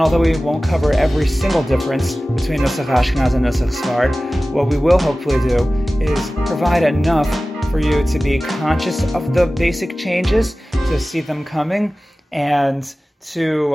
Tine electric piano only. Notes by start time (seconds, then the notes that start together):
Already playing: A#3 C4 D#4 G4
0.06 A#3 C4 D#4 G4
0.93 C4 C#4 F4 G4
1.71 C4 C#4 F4 A#4
1.80 C4 C#4 F4 G4
3.26 C4 C#4 F4 G4
4.03 C4 C#4 F4 G4
4.13 C4 C#4 F4 G4
5.59 G#3 A#3 D#4 G4
6.37 G#3 A#3 D#4 G4
6.46 G#3 A#3 D#4 G4
7.92 A#3 C4 D#4 G4
8.70 A#3 C4 D#4 A#4
8.79 A#3 C4 D#4 A#4
10.25 C4 C#4 F4 G4
10.74 C4 C#4 F4 G4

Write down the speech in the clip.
although we won't cover every single difference between Nusach Ashkenaz and Nusach Sfard, what we will hopefully do is provide enough for you to be conscious of the basic changes, to see them coming, and to